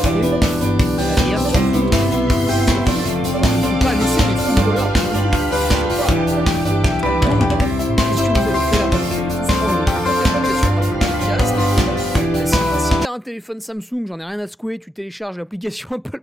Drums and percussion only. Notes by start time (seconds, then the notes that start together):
0.03 kick, hi-hat pedal, open hi-hat
0.23 hi-hat pedal, open hi-hat
0.42 kick, snare, hi-hat pedal, open hi-hat
0.61 hi-hat pedal, open hi-hat
0.79 kick, hi-hat pedal, open hi-hat
0.98 hi-hat pedal, open hi-hat
1.17 kick, snare, hi-hat pedal, open hi-hat
1.36 hi-hat pedal, open hi-hat
1.54 kick, hi-hat pedal, open hi-hat
1.73 hi-hat pedal, open hi-hat
1.92 kick, snare, hi-hat pedal, open hi-hat
2.11 hi-hat pedal, open hi-hat
2.30 kick, hi-hat pedal, open hi-hat
2.49 hi-hat pedal, open hi-hat
2.67 kick, snare, hi-hat pedal, open hi-hat
2.87 kick, hi-hat pedal, open hi-hat
3.06 hi-hat pedal, open hi-hat
3.24 hi-hat pedal, open hi-hat
3.43 kick, snare, hi-hat pedal, open hi-hat
3.62 hi-hat pedal, open hi-hat
3.81 kick, hi-hat pedal, open hi-hat
4.00 hi-hat pedal, open hi-hat
4.19 kick, snare, hi-hat pedal, open hi-hat
4.37 hi-hat pedal, open hi-hat
4.57 kick, hi-hat pedal, open hi-hat
4.76 hi-hat pedal, open hi-hat
4.95 kick, snare, hi-hat pedal, open hi-hat
5.14 hi-hat pedal, open hi-hat
5.32 kick, hi-hat pedal, open hi-hat
5.52 hi-hat pedal, open hi-hat
5.70 kick, snare, hi-hat pedal, open hi-hat
5.90 hi-hat pedal, open hi-hat
6.08 kick, hi-hat pedal, open hi-hat
6.27 hi-hat pedal, open hi-hat
6.46 kick, snare, hi-hat pedal, open hi-hat
6.65 hi-hat pedal, open hi-hat
6.84 kick, snare
7.03 high tom
7.22 kick, mid tom
7.32 mid tom
7.41 floor tom
7.50 floor tom
7.60 kick, open hi-hat
7.79 hi-hat pedal, open hi-hat
7.98 kick, snare, hi-hat pedal, open hi-hat
8.16 hi-hat pedal, open hi-hat
8.35 kick, hi-hat pedal, open hi-hat
8.54 hi-hat pedal, open hi-hat
8.73 kick, snare, hi-hat pedal, open hi-hat
8.92 kick, hi-hat pedal, open hi-hat
9.11 hi-hat pedal, open hi-hat
9.30 hi-hat pedal, open hi-hat
9.49 kick, snare, hi-hat pedal, open hi-hat
9.68 hi-hat pedal, open hi-hat
9.87 kick, hi-hat pedal, open hi-hat
10.06 hi-hat pedal, open hi-hat
10.25 kick, snare, hi-hat pedal, open hi-hat
10.44 hi-hat pedal, open hi-hat
10.63 kick, hi-hat pedal, open hi-hat
10.82 hi-hat pedal, open hi-hat
11.01 kick, snare, hi-hat pedal, open hi-hat
11.21 hi-hat pedal, open hi-hat
11.39 kick, hi-hat pedal, open hi-hat
11.59 hi-hat pedal, open hi-hat
11.78 kick, snare, hi-hat pedal, open hi-hat
11.97 hi-hat pedal, open hi-hat
12.15 kick, hi-hat pedal, open hi-hat
12.34 hi-hat pedal, open hi-hat
12.53 kick, snare, hi-hat pedal, open hi-hat
12.72 hi-hat pedal, open hi-hat
12.91 kick, snare
13.01 snare